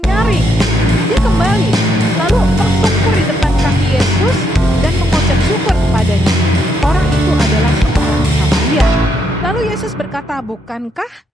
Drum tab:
CC |----------------|----------------|----------------|--------------x-|
HH |o-o-o-o-o-o-o-o-|o-o-o-o-o-o-o-o-|o-o-o-o-o-o-o-o-|o-o-o-o-o-o-o---|
SD |----o-------o---|----o----o--o---|----o-------o---|----o-------o---|
BD |o-------o-------|o-------o-------|o-------o-------|o------oo-----o-|

CC |----------------|
HH |----------------|
SD |----------------|
BD |----------------|